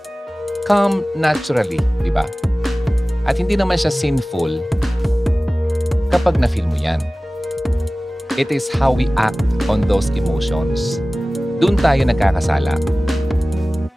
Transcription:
<<
  \new Staff \with { instrumentName = "Harp" } { \time 4/4 \key ees \dorian \tempo 4 = 138 ees''8 bes'8 c''8 bes'4 c''8 bes'4 | bes'8 aes'8 c''8 bes'4 c''8 bes'4 | bes'8 aes'8 c''8 bes'4 c''8 bes'4 | ees''8 bes'8 c''8 bes'4 des''8 ees''4 |
ees''8 bes'8 c''8 bes'4 c''8 bes'4 | bes'8 aes'8 c''8 bes'4 c''8 bes'4 | bes'8 aes'8 c''8 bes'4 c''8 bes'4 | ees''8 bes'8 c''8 bes'4 des''8 ees''4 | }
  \new Staff \with { instrumentName = "Grand piano" } { \clef bass \time 4/4 \key ees \dorian r1 | r1 | r1 | r1 |
r1 | bes,8 des8 f8 bes8 des'8 bes,8 des8 f8 | bes,8 des8 f8 bes8 des'8 bes,8 des8 f8 | ees8 ges8 bes8 ees'8 ees''8 ees8 ges8 bes8 | }
  \new Staff \with { instrumentName = "808-style bass" } { \clef bass \time 4/4 \key ees \dorian r1 | bes,,8 aes,,8 r8 bes,,4 bes,,4.~ | bes,,8. des16. bes,,16. r4 r16 bes,,16 bes,,8 bes,,8 | ees,8 ees,4 des,4 ees,4.~ |
ees,16 r4 r16 ees,8 r2 | bes,,8 aes,,8 r8 bes,,4 bes,,4.~ | bes,,8. des16. bes,,16. r4 r16 bes,,16 bes,,8 bes,,8 | ees,8 ees,4 des,4 ees,4. | }
  \new DrumStaff \with { instrumentName = "Drums" } \drummode { \time 4/4 hh4 \tuplet 3/2 { hh16 hh16 hh16 hh16 hh16 hh16 } hh8. hh16 \tuplet 3/2 { <hc hh sn>16 r16 r16 <hh hho>16 hh16 hh16 } | <hh bd>4 hh32 hh32 hh32 hh32 <hh bd>8 <hc hh sn>8 bd16 hh16 hh8 hh8 | hh4 hh8 hh8 hh8. <hh bd>16 <hc hh sn>8 <hho bd>8 | <hh bd>4 hh32 hh32 hh32 hh32 <hh bd>8 <hc hh sn>8 bd16 hh16 hh8 hh8 |
hh4 \tuplet 3/2 { hh16 hh16 hh16 <hh bd>16 hh16 hh16 } hh8. hh16 \tuplet 3/2 { <hc hh sn>16 r16 r16 <hh hho>16 hh16 hh16 } | <hh bd>4 hh32 hh32 hh32 hh32 <hh bd>8 <hc hh sn>8 bd16 hh16 hh8 hh8 | hh4 hh8 hh8 hh8. <hh bd>16 <hc hh sn>8 <hho bd>8 | <hh bd>4 hh32 hh32 hh32 hh32 <hh bd>8 <hc hh sn>8 bd16 hh16 hh8 hh8 | }
>>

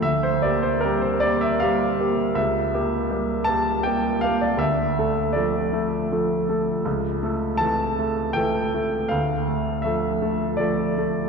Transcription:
<<
  \new Staff \with { instrumentName = "Grand piano" } { \time 3/4 \key d \minor \tempo 4 = 80 e''16 c''16 d''16 c''16 bes'16 c''16 d''16 e''16 f''4 | e''4. a''8 g''8 f''16 d''16 | e''4 d''4 r4 | r4 a''4 g''4 |
f''4 e''4 d''4 | }
  \new Staff \with { instrumentName = "Grand piano" } { \time 3/4 \key d \minor d,8 <bes g'>8 <g bes g'>8 <bes g'>8 <g bes g'>8 <bes g'>8 | cis,8 <ais g'>8 <g ais g'>8 <ais g'>8 <g ais g'>8 <ais g'>8 | d,8 <a a'>8 <f a a'>8 <a a'>8 <f a a'>8 <a a'>8 | cis,8 <a a'>8 <e a a'>8 <a a'>8 <e a a'>8 <a a'>8 |
d,8 <a a'>8 <f a a'>8 <a a'>8 <f a a'>8 <a a'>8 | }
>>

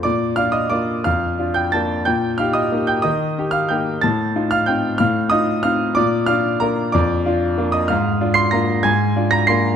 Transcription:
\new Staff \with { instrumentName = "Grand piano" } { \time 3/4 \key bes \major \tempo 4 = 185 << { <d'' d'''>4 <f'' f'''>8 <ees'' ees'''>8 <d'' d'''>4 | <f'' f'''>4. <g'' g'''>8 <a'' a'''>4 | <g'' g'''>4 <f'' f'''>8 <ees'' ees'''>4 <g'' g'''>8 | <ees'' ees'''>4. <f'' f'''>8 <g'' g'''>4 |
<a'' a'''>4. <f'' f'''>8 <g'' g'''>4 | <f'' f'''>4 <ees'' ees'''>4 <f'' f'''>4 | <d'' d'''>4 <f'' f'''>4 <bes' bes''>4 | <d'' d'''>4 r4. <ees'' ees'''>8 |
<f'' f'''>4. <c''' c''''>8 <bes'' bes'''>4 | <aes'' aes'''>4. <bes'' bes'''>8 <c''' c''''>4 | } \\ { bes,4 <d' f'>4 <bes d' f'>4 | f,4 <d' f'>4 <bes d' f'>4 | bes,4 <ees' g'>4 <bes ees' g'>4 | ees4 <ees' g'>4 <bes ees' g'>4 |
a,4 <ees' f'>4 <c' ees' f'>4 | a,4 <ees' f'>4 <c' ees' f'>4 | bes,4 <d' f'>4 <bes d' f'>4 | f,4 <d' f'>4 <bes d' f'>4 |
aes,4 <d' f'>4 <bes d' f'>4 | aes,4 <d' f'>4 <bes d' f'>4 | } >> }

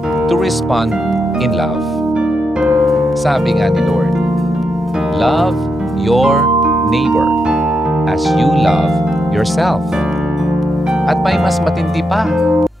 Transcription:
<<
  \new Staff \with { instrumentName = "Harp" } { \time 6/8 \key bes \major \tempo 4. = 49 bes'4 f''8 ees''4 d''8 | c''4 bes'8 d''4. | ees''4. c'''4 bes''8 | a''4 g''8 f''4. |
d''4 g''8 f''8 d''8 c''8 | }
  \new Staff \with { instrumentName = "Harp" } { \clef bass \time 6/8 \key bes \major <ees, g bes>8 bes,8 g8 bes8 ees'8 bes8 | d,8 d8 f8 bes8 f'8 bes8 | ees,8 bes,8 g8 bes8 ees'8 bes8 | ees,8 ees8 f8 a8 c'8 a8 |
d,8 f8 <bes d'>8 f,8 f8 <a ees'>8 | }
>>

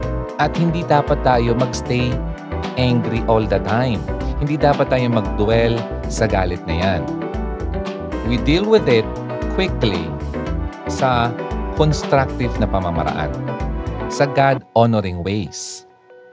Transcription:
<<
  \new Staff \with { instrumentName = "Grand piano" } { \time 4/4 \key e \minor \tempo 4 = 115 << { r2 r8 c'''8 a''8 fis''8 | r1 | r4. b''16 a''16 g''4 e''4 | r1 |
r1 | r1 | r1 | } \\ { <dis' fis' a' c''>8 r16 <dis' fis' a' c''>8. r16 <dis' fis' a' c''>8. r16 <dis' fis' a' c''>8. r16 <dis' fis' a' c''>16 | r8. <d' fis' g' b'>8. r16 <d' fis' g' a'>8. r16 <d' fis' g' a'>8. r16 <d' fis' g' b'>16 | r8. <d' e' g' b'>8. r16 <d' e' g' b'>8. r16 <d' e' g' d''>8. r16 <d' e' g' a'>16 | r8. <d' fis' g' b'>8. r16 <d' fis' g' a'>8. r16 <d' fis' g' d''>8. <dis' fis' a' c''>8~ |
<dis' fis' a' c''>8 r16 <dis' fis' a' b'>8. r16 <dis' fis' a' dis''>8. r16 <dis' fis' a' b'>8. r16 <dis' fis' a' c''>16 | r8. <d' fis' g' b'>8. r16 <d' fis' g' b'>8. r16 <d' fis' g' a'>8. r16 <d' fis' g' b'>16 | r8. <d' e' g' b'>8. r16 <d' e' g' b'>16 r8. <c' e' fis' b'>8. r16 <c' e' fis' b'>16 | } >> }
  \new Staff \with { instrumentName = "Analog synth pad" } { \time 4/4 \key e \minor <a b dis'>1 | <e g d' fis''>1 | <c b d' e'>1 | <e g d' fis''>2.~ <e g d' fis''>8 <a b dis'>8~ |
<a b dis'>1 | <e g d' fis''>1 | <c b e'>2 <d c' fis' b'>2 | }
  \new Staff \with { instrumentName = "Clean electric guitar" } { \time 4/4 \key e \minor b16 r8 a16 b16 r8 b16 a16 r8 a16 a16 r8 b16 | e'16 r8 d'16 b16 r8 b16 a16 r8 g16 g16 r8 b16 | c'16 r8 c'16 b16 r8 b16 a16 r8 g16 g16 r8 b16 | e'16 r8 d'16 b16 r8 b16 a16 r8 g16 g16 r8 b16 |
b16 r8 a16 b16 r8 b16 a16 r8 a16 a16 r8 b16 | e'16 r8 d'16 b16 r8 b16 a16 r8 g16 g16 r8 b16 | c'16 r8 b16 a16 r8 a16 c'16 r8 a16 b16 r8 d'16 | }
  \new Staff \with { instrumentName = "Analog synth bass" } { \clef bass \time 4/4 \key e \minor b,,8 r16 b,,16 r16 b,,16 b,8 r8 b,,8 r16 d,16 d,16 dis,16 | e,8 r16 e,16 r16 e,16 e8 r8 e,8 r16 e,16 ais,,16 b,,16 | c,8 r16 c,16 r16 c,16 c8 r8 b,8 r16 c,16 d,16 dis,16 | e,8 r16 e,16 r16 e,16 e8 r8 e,8 r16 e,16 b,,16 ais,,16 |
b,,8 r16 b,,16 r16 b,,16 b,8 r8 b,,8 r16 d,16 d,16 dis,16 | e,8 r16 e,16 r16 e,16 e8 r8 e,8 r16 e,16 ais,,16 b,,16 | c,8 r16 c,16 r16 c,16 c8 d,8 a,,8 r4 | }
  \new DrumStaff \with { instrumentName = "Drums" } \drummode { \time 4/4 <hh bd>8 hh8 <hc hh sn>8 hh8 <hh bd>8 <hh bd>8 <hc hh sn>8 hho8 | <hh bd>8 hh8 <hc hh sn>8 hh8 <hh bd>8 <hh bd>8 <hc hh sn>8 hho16 bd16 | <hh bd>8 hh8 <hc hh sn>8 hh8 <hh bd>8 <hh bd>8 <hc hh sn>8 <hho bd>8 | <hh bd>8 hh8 <hc hh sn>8 hh8 <hh bd>8 <hh bd>8 <hc hh sn>8 hho16 bd16 |
<hh bd>8 hh8 <hc hh sn>8 hh8 <hh bd>8 <hh bd>8 <hc hh sn>8 hho8 | <hh bd>8 hh8 <hc hh sn>8 hh8 <hh bd>8 <hh bd>8 <hc hh sn>8 hho16 bd16 | <hh bd>8 hh8 <hc hh sn>8 hh8 <hh bd>8 <hh bd>8 r4 | }
>>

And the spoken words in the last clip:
At hindi dapat tayo magstay angry all the time. Hindi dapat tayo mag-dwell sa galit na yan. We deal with it quickly sa constructive na pamamaraan, sa God-honoring ways.